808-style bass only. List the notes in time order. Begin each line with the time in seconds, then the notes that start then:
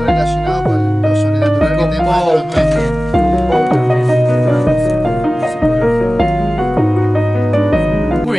0.08 G#1
0.46 F#1
0.65 G#2
1.61 G#1
1.90 B1
2.04 G#1
2.56 G#1
3.14 B1
3.71 B2
4.67 D#1
5.62 D#1
6.20 G#1
6.58 F#1
6.77 G#2
7.72 G#1
8.01 B1
8.15 G#1